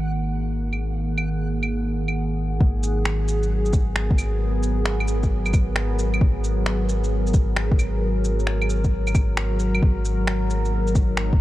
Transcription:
Already playing: G#1 D#3 A#3 F#4 G#4 F#5
0.73 claves
1.18 claves
1.63 claves
2.08 claves
2.60 G#1 F#3, kick
2.83 shaker
2.94 A#4
3.05 finger snap
3.12 B3
3.28 shaker
3.43 shaker
3.66 shaker
3.73 kick, shaker
3.96 finger snap
4.11 kick
4.18 claves, shaker
4.63 shaker
4.86 finger snap
5.00 claves
5.08 shaker
5.23 kick, shaker
5.46 claves, shaker
5.53 kick, claves, shaker
5.76 finger snap
5.99 shaker
6.14 claves
6.21 kick
6.44 shaker
6.66 finger snap
6.89 shaker
7.04 shaker
7.27 shaker
7.34 kick, shaker
7.56 finger snap
7.72 kick
7.79 claves, shaker
8.25 shaker
8.40 shaker
8.47 finger snap
8.62 claves
8.70 shaker
8.84 kick, shaker
9.07 claves, shaker
9.15 kick, claves, shaker
9.37 finger snap
9.60 shaker
9.75 claves
9.82 G#1, kick
10.05 A#3, shaker
10.27 finger snap
10.45 D#4
10.50 shaker
10.65 shaker
10.87 shaker
10.95 kick, shaker
11.17 finger snap
11.33 kick

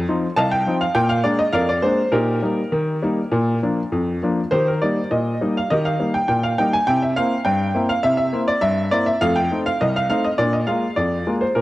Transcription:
0.09 F3 C4 D#4
0.36 C2 D#5 F5 A5
0.51 G5
0.66 F3 C4 D#4
0.81 F5
0.95 A#2 G5
1.09 F5
1.24 G#3 A#3 D4 D5
1.39 D#5
1.53 F2 A#4 D5 F5
1.69 D5
1.82 G#3 A#3 D4 C5
2.12 A#2 D#4 G4 A#4
2.42 G3 A#3 D#4
2.72 D#3
3.03 G3 A#3 D#4
3.32 A#2
3.63 F3 A#3 D4
3.92 F2
4.23 F3 A#3 D4
4.51 D#3 G4 C5
4.68 A#4
4.82 G3 A#3 D#4 D5
5.11 A#2 D#5
5.41 G3 A#3 D#4
5.57 F5
5.70 D#3 G4 D#5
5.85 F5
5.99 G3 A#3 D#4
6.14 G5
6.28 A#2 G5
6.43 F5
6.58 G3 A#3 D#4 G5
6.73 G#5
6.87 C3 E4 G5
7.02 E5
7.16 A#3 C4 E4 F5
7.45 G2 G5
7.75 A#3 C4 E4
7.89 F5
8.03 C3 E4 E5
8.17 E5
8.33 A#3 C4 E4
8.48 D5
8.61 G2 E5
8.92 A#3 C4 E4 D5
9.06 E5
9.21 F2 A3 F5
9.36 G5
9.52 A3 C4 D#4
9.66 F5
9.81 C2 D#5
9.96 F5
10.09 A3 C4 D#4 F5
10.24 D#5
10.38 A#2 D4 D5
10.53 D#5
10.67 G#3 A#3 F4 F5
10.96 F2 D5
11.27 G#3 A#3 F4
11.41 C5
11.55 A#2 A#4

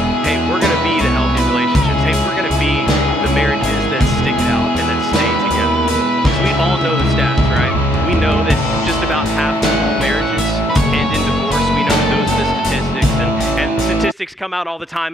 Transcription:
Already playing: E1 E2 B2 E3 G#3 B3 E4 G#4
0.24 E2 B2 E3 G#3 B3 E4, closed hi-hat
0.61 E2 B2 E3 G#3 B3 E4 B4, snare, closed hi-hat
0.99 C2 E2 B2 E3 G#3 B3 E4 C#5, closed hi-hat
1.37 E2 B2 E3 G#3 B3 E4 B4, closed hi-hat
1.74 C#2 C#3 E3 G#3 C#4 E4 G#4, kick, closed hi-hat
2.12 C#3 E3 G#3 C#4 E4, closed hi-hat
2.49 C#2 C#3 E3 G#3 C#4 E4, closed hi-hat
2.87 C#2 C#3 E3 G#3 C#4 E4 G#4, snare, closed hi-hat
3.24 C#2 C#3 E3 G#3 C#4 E4, closed hi-hat
3.62 G#1 C#3 E3 G#3 C#4 E4 G#4, closed hi-hat
3.99 E1 E2 B2 E3 G#3 B3 E4 G#4, kick, closed hi-hat
4.37 E1 E2 B2 E3 G#3 B3 E4, closed hi-hat
4.75 E2 B2 E3 G#3 B3 E4, closed hi-hat
5.12 E2 B2 E3 G#3 B3 E4 B4, snare, closed hi-hat
5.50 D#2 E2 B2 E3 G#3 B3 E4, closed hi-hat
5.88 E2 B2 E3 G#3 B3 E4 B4, closed hi-hat
6.24 C#2 C#3 E3 G#3 C#4 E4 E5, kick, snare
6.44 snare
6.62 C#3 E3 G#3 C#4 E4
6.81 high tom
7.00 C#2 C#3 E3 G#3 C#4 E4, high tom
7.37 C#2 C#3 E3 G#3 C#4 E4, kick, mid tom
7.56 mid tom
7.75 C#2 C#3 E3 G#3 C#4 E4
7.94 floor tom
8.11 G#1 C#3 E3 G#3 C#4 E4, floor tom
8.32 floor tom
8.49 A1 A2 E3 A3 C#4 A4, kick, crash
8.86 A1 E3, closed hi-hat
9.23 A1 A3, closed hi-hat
9.62 A1 C#4 F#5, snare, closed hi-hat
9.98 A1 A2 E3 A3 E5, closed hi-hat
10.03 C#4 A4
10.21 F#5
10.37 A1 A3 E5, closed hi-hat
10.70 B4
10.75 F#1 F#2 C#3 F#3 A3 C#4 A4 C#5, kick, closed hi-hat
11.12 F#1 F#3, closed hi-hat
11.50 F#1 A3 B4, closed hi-hat
11.88 F#1 C#4 A4, snare, closed hi-hat
12.27 F#1 F#2 C#3 F#3 A3 C#4 A4, closed hi-hat
12.65 F#1 A3, closed hi-hat
13.02 A1 A2 E3 A3 C#4 A4, kick, closed hi-hat
13.39 A1 E3, closed hi-hat
13.77 A1 A3, closed hi-hat

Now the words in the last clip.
Hey, we're going to be the healthy relationships. Hey, we're going to be the marriages that stick it out and that stay together. Because we all know the stats, right? We know that just about half of all marriages end in divorce. We know that those are the statistics, and, and statistics come out all the time